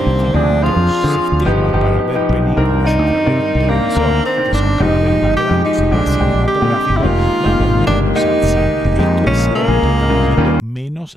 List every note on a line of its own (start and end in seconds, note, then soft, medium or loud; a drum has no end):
0.00 0.36 D#3 medium
0.00 0.36 A#3 medium
0.00 0.36 C4 medium
0.00 0.35 D4 medium
0.00 0.36 G4 medium
0.00 0.36 D5 medium
0.06 0.29 C2 medium
0.34 0.68 D2 loud
0.34 0.59 F3 medium
0.34 0.60 C4 medium
0.34 0.60 D4 medium
0.34 0.64 D4 medium
0.34 0.60 G#4 medium
0.61 1.00 F3 medium
0.61 1.00 C4 medium
0.61 1.00 D4 medium
0.61 1.46 F4 loud
0.61 1.00 G#4 medium
0.76 0.87 F2 medium
0.90 muted fretless electric bass stroke soft
1.03 1.15 D3 loud
1.03 1.42 F3 medium
1.03 1.42 C4 medium
1.03 1.42 D4 medium
1.03 1.42 G#4 medium
1.32 1.43 D2 medium
1.45 1.69 G1 loud
1.45 1.71 F3 medium
1.45 1.71 B3 medium
1.45 1.71 D#4 medium
1.45 1.71 G4 medium
1.73 1.96 G1 medium
1.73 2.11 F3 medium
1.73 2.11 B3 medium
1.73 2.11 D#4 medium
1.73 2.12 G4 medium
2.15 2.53 F3 medium
2.15 2.53 B3 medium
2.15 2.53 D#4 medium
2.15 2.54 G4 medium
2.29 2.52 B1 medium
2.56 2.99 C2 loud
2.56 2.82 D#3 medium
2.56 2.82 C4 medium
2.56 2.82 D4 medium
2.56 2.82 A#4 medium
2.84 3.22 D#3 medium
2.84 3.22 C4 medium
2.84 3.71 D#4 medium
2.84 3.23 A#4 medium
2.84 3.23 D5 medium
2.99 3.10 D2 medium
3.13 muted fretless electric bass stroke soft
3.25 3.38 C3 medium
3.25 3.64 D#3 medium
3.25 3.64 C4 medium
3.25 3.65 A#4 medium
3.25 3.64 D5 medium
3.55 3.78 C2 medium
3.67 3.93 D#3 medium
3.67 4.25 A#3 medium
3.67 3.93 C4 medium
3.67 3.94 D4 medium
3.67 3.94 A#4 medium
3.95 4.19 D2 medium
3.95 4.34 D#3 medium
3.95 4.34 C4 medium
3.95 4.34 D4 medium
3.95 4.34 A#4 medium
4.26 4.51 C4 medium
4.37 4.75 D#3 medium
4.37 4.76 C4 medium
4.37 4.76 D4 medium
4.37 4.76 A#4 medium
4.52 4.75 G1 medium
4.52 4.84 D4 medium
4.79 5.14 F1 loud
4.79 5.05 F3 medium
4.79 5.05 G#3 medium
4.79 5.05 D#4 medium
4.79 5.36 D#4 loud
4.79 5.05 G4 medium
5.06 5.45 F3 medium
5.06 5.45 G#3 medium
5.06 5.46 D#4 medium
5.06 5.46 G4 medium
5.21 5.33 G1 medium
5.36 5.62 G4 loud
5.36 muted fretless electric bass stroke soft
5.49 5.62 F2 medium
5.49 5.87 F3 medium
5.49 5.87 G#3 medium
5.49 5.88 D#4 medium
5.49 5.88 G4 medium
5.65 5.94 D#4 medium
5.78 5.89 F1 medium
5.91 6.03 A#1 medium
5.91 6.17 D3 medium
5.91 6.17 G#3 medium
5.91 6.17 C4 medium
5.91 6.47 D4 medium
5.91 6.17 G4 medium
6.06 6.17 C2 medium
6.19 6.31 C2 medium
6.19 6.57 D3 medium
6.19 6.57 G#3 medium
6.19 6.58 C4 medium
6.19 6.58 G4 medium
6.34 6.45 A#1 medium
6.48 6.98 G4 medium
6.61 6.73 A#2 medium
6.61 6.99 D3 medium
6.61 6.99 G#3 medium
6.61 6.99 C4 medium
6.61 7.00 G4 medium
6.89 7.01 G1 medium
6.97 7.05 E4 medium
7.03 7.26 F1 medium
7.03 7.41 D#3 medium
7.03 7.41 G#3 medium
7.03 7.41 A#3 medium
7.03 7.86 F4 loud
7.03 7.41 G4 medium
7.44 7.57 F1 medium
7.44 7.83 D#3 medium
7.44 7.83 G#3 medium
7.44 7.83 A#3 medium
7.44 7.83 G4 medium
7.59 7.82 G#1 medium
7.86 8.10 G1 medium
7.86 8.12 D#3 medium
7.86 8.12 G#3 medium
7.86 8.12 A#3 medium
7.86 7.99 D4 medium
7.86 8.12 G4 medium
8.15 8.53 D#3 medium
8.15 8.53 G#3 medium
8.15 8.53 A#3 medium
8.15 8.95 D#4 loud
8.15 8.53 G4 medium
8.43 8.66 F1 medium
8.56 8.94 D#3 medium
8.56 8.94 G#3 medium
8.56 8.95 A#3 medium
8.56 8.95 G4 medium
8.85 8.96 F1 medium
8.98 9.21 F2 medium
8.98 9.23 D#3 medium
8.98 9.24 G#3 medium
8.98 9.24 A#3 medium
8.98 9.25 D#4 medium
8.98 9.24 G4 medium
9.26 9.49 A#1 loud
9.26 9.64 C#3 medium
9.26 9.64 G#3 medium
9.26 9.64 A#3 medium
9.26 9.52 C#4 medium
9.26 9.64 F4 medium
9.55 10.60 A#3 medium
9.67 9.79 A#1 medium
9.67 10.05 C#3 medium
9.67 10.06 G#3 medium
9.67 10.06 A#3 medium
9.67 10.06 G#4 medium
9.82 10.10 C#2 medium
10.08 10.32 C2 medium
10.08 10.34 C#3 medium
10.08 10.35 G#3 medium
10.08 10.35 A#3 medium
10.08 10.35 F4 medium
10.37 10.60 D#2 medium
10.37 10.60 D#3 medium
10.37 10.60 G3 medium
10.37 10.60 C#4 medium
10.37 10.60 F4 medium